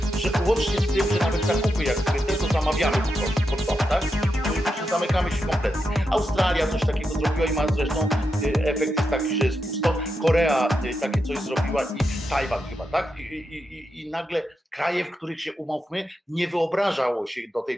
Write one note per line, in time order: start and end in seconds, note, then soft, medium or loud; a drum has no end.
0.00 0.08 G#1 medium
0.00 0.09 G#3 medium
0.00 5.10 G#4 medium
0.00 closed hi-hat medium
0.13 0.19 G#1 loud
0.13 0.17 G#3 medium
0.13 open hi-hat loud
0.13 ride medium
0.24 0.30 G#1 medium
0.24 0.28 G#3 medium
0.24 closed hi-hat medium
0.35 0.39 G#3 loud
0.35 kick loud
0.35 clap loud
0.35 closed hi-hat medium
0.45 0.51 G#1 medium
0.45 0.50 G#3 medium
0.45 closed hi-hat medium
0.56 0.62 G#1 loud
0.56 0.63 D#4 medium
0.56 open hi-hat loud
0.56 ride medium
0.67 0.73 G#1 medium
0.67 0.77 G#3 medium
0.67 closed hi-hat medium
0.78 0.85 G3 loud
0.78 kick loud
0.78 closed hi-hat medium
0.88 0.95 G#1 medium
0.88 0.99 C4 medium
0.88 closed hi-hat medium
0.99 1.05 G#1 loud
0.99 1.04 G#3 medium
0.99 clap medium
0.99 open hi-hat loud
0.99 ride medium
0.99 zap medium
1.10 1.16 G#2 medium
1.10 1.17 G#3 medium
1.10 closed hi-hat medium
1.21 1.31 A3 loud
1.21 kick loud
1.21 clap loud
1.21 closed hi-hat medium
1.32 1.38 A1 medium
1.32 1.42 D#4 medium
1.32 closed hi-hat medium
1.42 1.48 G#2 loud
1.42 1.53 G#3 medium
1.42 open hi-hat loud
1.42 ride medium
1.53 1.59 G#1 medium
1.53 1.60 A3 medium
1.53 closed hi-hat medium
1.64 1.71 G#3 loud
1.64 kick loud
1.64 closed hi-hat medium
1.75 1.81 G#1 medium
1.75 1.82 G#3 medium
1.75 closed hi-hat medium
1.86 1.92 G#1 loud
1.86 1.90 G#3 medium
1.86 open hi-hat loud
1.86 ride medium
1.96 2.02 G#1 medium
1.96 2.01 G#3 medium
1.96 closed hi-hat medium
2.07 2.11 G#3 loud
2.07 kick loud
2.07 clap loud
2.07 closed hi-hat medium
2.18 2.24 G#1 medium
2.18 2.22 G#3 medium
2.18 closed hi-hat medium
2.29 2.35 G#1 loud
2.29 2.36 D#4 medium
2.29 open hi-hat loud
2.29 ride medium
2.40 2.46 G#1 medium
2.40 2.50 G#3 medium
2.40 closed hi-hat medium
2.50 2.57 G3 loud
2.50 kick loud
2.50 closed hi-hat medium
2.61 2.67 G#1 medium
2.61 2.71 C4 medium
2.61 closed hi-hat medium
2.72 2.78 G#1 loud
2.72 2.76 G#3 medium
2.72 open hi-hat loud
2.72 ride medium
2.83 2.89 A1 medium
2.83 2.90 G#3 medium
2.83 closed hi-hat medium
2.93 3.04 A3 loud
2.93 kick loud
2.93 clap loud
2.93 closed hi-hat medium
3.04 3.10 G#1 medium
3.04 3.15 D#4 medium
3.04 closed hi-hat medium
3.15 3.21 G#1 loud
3.15 3.25 G#3 medium
3.15 open hi-hat loud
3.15 ride medium
3.26 3.32 G#1 medium
3.26 3.33 A3 medium
3.26 closed hi-hat medium
3.37 3.44 G#3 loud
3.37 kick loud
3.37 closed hi-hat medium
3.47 3.53 G#1 medium
3.47 3.55 G#3 medium
3.47 closed hi-hat medium
3.58 3.64 G#1 loud
3.58 3.63 G#3 medium
3.58 open hi-hat loud
3.58 ride medium
3.69 3.75 G#1 medium
3.69 3.73 G#3 medium
3.69 closed hi-hat medium
3.80 3.84 G#3 loud
3.80 kick loud
3.80 clap loud
3.80 closed hi-hat medium
3.91 3.97 G#1 medium
3.91 3.95 G#3 medium
3.91 closed hi-hat medium
4.01 4.07 G#1 loud
4.01 4.09 D#4 medium
4.01 open hi-hat loud
4.01 ride medium
4.12 4.18 G#1 medium
4.12 4.22 G#3 medium
4.12 closed hi-hat medium
4.23 4.30 G3 loud
4.23 kick loud
4.23 closed hi-hat medium
4.34 4.40 G#1 medium
4.34 4.44 C4 medium
4.34 closed hi-hat medium
4.45 4.51 G#1 loud
4.45 4.52 G#3 loud
4.45 clap medium
4.45 open hi-hat loud
4.45 ride medium
4.55 4.61 A1 medium
4.55 4.60 A3 medium
4.55 closed hi-hat medium
4.66 4.70 G#3 loud
4.66 clap loud
4.66 closed hi-hat medium
4.77 4.84 A3 medium
4.77 closed hi-hat medium
4.88 5.00 A3 medium
4.88 open hi-hat loud
4.88 ride medium
4.99 5.06 G#3 medium
4.99 closed hi-hat medium
5.09 5.16 G#3 loud
5.09 12.01 D#4 medium
5.09 kick loud
5.09 closed hi-hat medium
5.09 impact medium
5.20 5.26 G#1 medium
5.20 5.27 G#3 medium
5.20 closed hi-hat soft
5.31 5.37 G#1 loud
5.31 5.35 G#3 medium
5.31 open hi-hat loud
5.42 5.48 G#1 medium
5.42 5.46 G#3 medium
5.42 closed hi-hat medium
5.52 5.57 G#3 loud
5.52 kick loud
5.52 clap loud
5.52 closed hi-hat medium
5.63 5.69 G#1 medium
5.63 5.68 G#3 medium
5.63 closed hi-hat soft
5.74 5.80 G#1 medium
5.74 5.81 D#4 medium
5.74 open hi-hat loud
5.85 5.91 G#1 medium
5.85 5.95 G#3 medium
5.85 closed hi-hat medium
5.96 6.03 G3 loud
5.96 kick loud
5.96 closed hi-hat medium
6.06 6.12 G#1 medium
6.06 6.17 C4 medium
6.06 closed hi-hat soft
6.17 6.23 G#1 loud
6.17 6.22 G#3 medium
6.17 open hi-hat loud
6.28 6.34 A1 medium
6.28 6.35 G#3 medium
6.28 closed hi-hat medium
6.39 6.49 A3 loud
6.39 kick loud
6.39 clap loud
6.39 closed hi-hat medium
6.50 6.56 G#1 medium
6.50 6.60 D#4 medium
6.50 closed hi-hat soft
6.60 6.66 G#1 loud
6.60 6.71 G#3 medium
6.60 open hi-hat loud
6.71 6.77 G#1 medium
6.71 6.78 A3 medium
6.71 closed hi-hat medium
6.82 6.89 G#3 loud
6.82 kick loud
6.82 closed hi-hat medium
6.93 6.99 G#1 medium
6.93 7.00 G#3 medium
6.93 closed hi-hat soft
7.04 7.10 G#1 loud
7.04 7.08 G#3 medium
7.04 open hi-hat loud
7.14 7.20 G#1 medium
7.14 7.19 G#3 medium
7.14 closed hi-hat medium
7.25 7.29 G#3 loud
7.25 kick loud
7.25 clap loud
7.25 closed hi-hat medium
7.36 7.42 G#1 medium
7.36 7.40 G#3 medium
7.36 closed hi-hat soft
7.47 7.53 G#1 medium
7.47 7.54 D#4 medium
7.47 open hi-hat loud
7.58 7.64 G#1 medium
7.58 7.68 G#3 medium
7.58 closed hi-hat medium
7.68 7.75 G3 loud
7.68 kick loud
7.68 closed hi-hat medium
7.79 7.85 G#1 medium
7.79 7.89 C4 medium
7.79 closed hi-hat soft
7.90 7.96 G#1 loud
7.90 7.94 G#3 medium
7.90 clap medium
7.90 open hi-hat loud
8.01 8.07 G#2 medium
8.01 8.08 G#3 medium
8.01 closed hi-hat medium
8.11 8.22 A3 loud
8.11 kick loud
8.11 clap loud
8.11 closed hi-hat medium
8.22 8.28 A1 medium
8.22 8.33 D#4 medium
8.22 closed hi-hat soft
8.33 8.39 G#2 loud
8.33 8.43 G#3 medium
8.33 open hi-hat loud
8.44 8.50 G#1 medium
8.44 8.51 A3 medium
8.44 closed hi-hat medium
8.55 8.62 G#3 loud
8.55 kick loud
8.55 closed hi-hat medium
8.65 8.73 G#3 medium
8.65 closed hi-hat soft
8.76 8.80 G#3 medium
8.76 open hi-hat loud
8.87 8.91 G#3 medium
8.87 closed hi-hat medium
8.98 9.02 G#3 loud
8.98 kick loud
8.98 clap loud
8.98 closed hi-hat medium
9.09 9.13 G#3 medium
9.09 closed hi-hat soft
9.19 9.26 D#4 medium
9.19 open hi-hat loud
9.30 9.40 G#3 medium
9.30 closed hi-hat medium
9.41 9.48 G3 loud
9.41 kick loud
9.41 closed hi-hat medium
9.52 9.62 C4 medium
9.52 closed hi-hat soft
9.63 9.67 G#3 medium
9.63 open hi-hat loud
9.73 9.80 G#3 medium
9.73 closed hi-hat medium
9.84 9.94 A3 loud
9.84 kick loud
9.84 clap loud
9.84 closed hi-hat medium
9.95 10.05 D#4 medium
9.95 closed hi-hat soft
10.06 10.16 G#3 medium
10.06 open hi-hat loud
10.17 10.24 A3 medium
10.17 closed hi-hat medium
10.27 10.34 G#3 loud
10.27 kick loud
10.27 closed hi-hat medium
10.38 10.45 G#3 medium
10.38 closed hi-hat soft
10.49 10.53 G#3 medium
10.49 open hi-hat loud
10.60 10.64 G#3 medium
10.60 closed hi-hat medium
10.71 10.75 G#3 loud
10.71 kick loud
10.71 clap loud
10.71 closed hi-hat medium
10.81 10.86 G#3 medium
10.81 closed hi-hat soft
10.92 10.99 D#4 medium
10.92 open hi-hat loud
11.03 11.13 G#3 medium
11.03 closed hi-hat medium
11.14 11.21 G3 loud
11.14 kick loud
11.14 closed hi-hat soft
11.24 11.35 C4 medium
11.24 closed hi-hat soft
11.35 11.46 G3 medium
11.35 clap medium
11.35 open hi-hat loud
11.46 11.50 A3 medium
11.46 closed hi-hat medium
11.57 11.67 G#3 loud
11.57 kick loud
11.57 clap loud
11.57 closed hi-hat soft
11.68 11.75 A3 loud
11.68 closed hi-hat soft
11.78 11.86 C4 medium
11.78 open hi-hat loud
11.89 11.96 G#3 medium
11.89 closed hi-hat soft
12.00 12.20 G#1 loud
12.00 12.20 G#3 medium
12.00 kick loud
12.00 crash medium
12.00 impact medium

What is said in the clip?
Że łącznie z tym, że nawet zakupy, jak ten to zamawiamy po prostu pod dom, tak? Y, Że zamykamy się kompletnie. Australia coś takiego zrobiła i ma zresztą y, efekt jest taki, że jest pusto. Korea y, takie coś zrobiła i Tajwan chyba, tak? I, i, i, i nagle kraje, w których się umówmy, nie wyobrażało się do tej